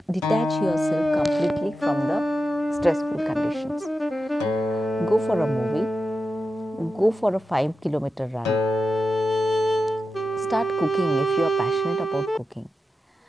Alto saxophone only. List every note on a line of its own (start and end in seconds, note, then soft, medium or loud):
0.28 1.13 D#4 medium
1.13 1.76 D4 medium
1.82 3.13 D4 medium
3.17 3.35 D#4 medium
3.35 3.51 D4 medium
3.54 3.68 C4 medium
3.69 3.78 D4 soft
3.81 3.87 G4 soft
3.86 3.97 D#4 soft
4.00 4.10 D4 soft
4.11 4.25 C4 soft
4.29 4.43 D4 medium
4.45 7.33 A3 medium
8.48 10.09 A4 medium
10.15 12.23 G4 medium
12.27 12.38 A4 medium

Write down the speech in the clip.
detach yourself completely from the stressful conditions. Go for a movie. Go for a 5 kilometer run. Start cooking if you are passionate about cooking.